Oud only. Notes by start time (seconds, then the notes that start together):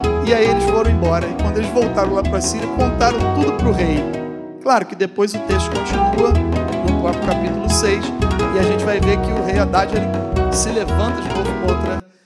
0.04 G#4
0.27 A#4
0.45 G4
0.68 G#4
0.85 E4
1.05 D#4
1.21 C#4
1.39 D#4
1.64 E4
1.82 D#4
2.25 E4
2.62 E4
2.80 G#4
3.01 A#4
3.07 G#4 A#4
3.20 F#4
3.42 G#4
3.59 F#4
3.97 E4
4.13 D#4
5.34 E4
5.50 G#4
5.75 A#4
5.93 G4
6.18 G#4
6.35 E4
6.56 D#4
6.72 E4
6.88 C#4
7.13 D#4
7.22 G4
7.31 E4
7.70 G#4
8.22 G#4
8.31 A#4
8.39 G#4
8.63 G#4
9.02 F#4
9.56 C#4
9.77 D#4
9.96 E4
10.36 F#4
10.88 A#4
11.30 A#4
11.35 B4
11.45 A#4
11.68 G#4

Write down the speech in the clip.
E aí eles foram embora. E quando eles voltaram lá para a Síria, contaram tudo para o rei. Claro que depois o texto continua no próprio capítulo 6, e a gente vai ver que o rei Haddad ele se levanta de novo contra